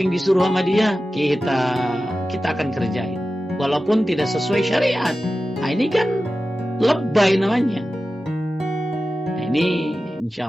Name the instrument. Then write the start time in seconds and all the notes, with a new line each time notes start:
steel-string acoustic guitar
0.05 C#3
0.40 G#4
0.73 F#3
1.41 C#3 F4
1.76 F#4
2.10 F#2 C#4
2.44 A#3
2.79 F#3
3.15 C#4
3.49 F#3
3.86 A#3
4.19 B2 F#3 B3 D#4 F#4
4.53 A#4
4.88 C#4
5.05 D#4
5.23 F#3
5.56 C#3 G#4
5.91 B2 F#4
6.25 A#2 C#4
6.59 A#3
6.93 C#4
7.26 F#3 A#4
7.60 C#4
7.93 A#4
8.26 D#3
8.60 F#4
8.93 D#4
9.26 F#3
9.61 A#4
9.93 D#4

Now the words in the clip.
yang disuruh sama dia kita kita akan kerjain walaupun tidak sesuai syariat. Nah ini kan lebay namanya. Nah ini insya